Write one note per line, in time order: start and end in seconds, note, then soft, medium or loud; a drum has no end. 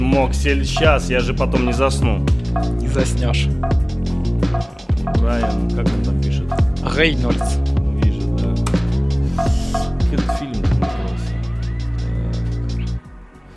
0.00 0.32 A#1 medium
0.12 snare loud
0.12 closed hi-hat medium
0.30 0.65 C#2 loud
0.48 closed hi-hat medium
0.66 1.37 F1 medium
0.76 low woodblock medium
0.84 kick loud
0.84 closed hi-hat medium
1.02 closed hi-hat medium
1.19 closed hi-hat medium
1.37 1.73 A#1 medium
1.37 closed hi-hat medium
1.55 snare loud
1.55 closed hi-hat medium
1.67 low woodblock medium
1.73 2.27 C#2 medium
1.73 closed hi-hat medium
1.91 closed hi-hat medium
2.02 kick medium
2.28 2.80 A#1 loud
2.28 kick loud
2.28 closed hi-hat medium
2.45 closed hi-hat medium
2.56 low woodblock medium
2.63 closed hi-hat medium
2.81 3.19 A#1 medium
2.99 snare loud
2.99 closed hi-hat medium
3.17 3.52 C#2 loud
3.17 closed hi-hat medium
3.34 closed hi-hat medium
3.53 4.24 F1 medium
3.63 low woodblock medium
3.71 kick loud
3.71 closed hi-hat medium
3.89 closed hi-hat medium
4.06 closed hi-hat medium
4.25 4.60 A#1 medium
4.25 closed hi-hat medium
4.43 snare loud
4.43 closed hi-hat medium
4.54 low woodblock medium
4.61 closed hi-hat medium
4.79 closed hi-hat medium
4.89 kick medium
4.97 5.14 F1 medium
4.97 closed hi-hat medium
5.07 low woodblock medium
5.14 5.68 A#1 medium
5.14 kick loud
5.14 closed hi-hat medium
5.33 closed hi-hat medium
5.35 closed hi-hat medium
5.38 closed hi-hat soft
5.40 closed hi-hat soft
5.43 closed hi-hat soft
5.43 low woodblock medium
5.45 closed hi-hat soft
5.47 closed hi-hat soft
5.48 closed hi-hat soft
5.48 closed hi-hat medium
5.69 6.06 A#1 medium
5.69 closed hi-hat medium
5.86 snare loud
5.86 closed hi-hat medium
6.04 6.40 C#2 loud
6.04 closed hi-hat medium
6.22 closed hi-hat medium
6.41 7.12 F1 medium
6.51 low woodblock medium
6.59 kick loud
6.59 closed hi-hat medium
6.76 closed hi-hat medium
6.94 closed hi-hat medium
7.12 7.48 A#1 medium
7.12 closed hi-hat soft
7.15 closed hi-hat soft
7.18 closed hi-hat soft
7.20 closed hi-hat medium
7.30 snare loud
7.30 closed hi-hat medium
7.41 low woodblock medium
7.49 8.01 C#2 medium
7.49 closed hi-hat medium
7.66 closed hi-hat medium
7.77 kick medium
8.02 8.55 A#1 loud
8.02 kick loud
8.02 closed hi-hat medium
8.20 closed hi-hat medium
8.38 closed hi-hat medium
8.56 8.94 A#1 medium
8.56 closed hi-hat medium
8.74 snare loud
8.74 closed hi-hat medium
8.92 9.27 C#2 loud
8.92 closed hi-hat medium
9.10 closed hi-hat medium
9.28 9.99 F1 medium
9.38 low woodblock medium
9.40 low woodblock soft
9.42 low woodblock soft
9.46 kick loud
9.46 closed hi-hat medium
9.46 low woodblock soft
9.54 low woodblock soft
9.63 closed hi-hat medium
9.74 low woodblock medium
9.82 closed hi-hat medium
10.00 10.35 A#1 medium
10.00 kick medium
10.00 closed hi-hat medium
10.17 snare loud
10.17 closed hi-hat medium
10.29 low woodblock medium
10.35 closed hi-hat medium
10.35 low woodblock soft
10.54 10.71 F1 medium
10.54 closed hi-hat medium
10.64 kick medium
10.64 snare soft
10.72 10.89 C#2 medium
10.72 closed hi-hat medium
10.72 mid tom medium
10.82 snare medium
10.82 low woodblock medium
10.89 13.01 A#1 medium
10.89 closed hi-hat medium
10.89 crash medium
11.08 closed hi-hat medium
11.26 closed hi-hat medium
11.43 closed hi-hat medium
11.62 closed hi-hat medium
11.80 closed hi-hat medium
11.98 closed hi-hat medium
12.33 closed hi-hat medium
12.52 closed hi-hat medium
12.69 closed hi-hat medium
12.87 closed hi-hat medium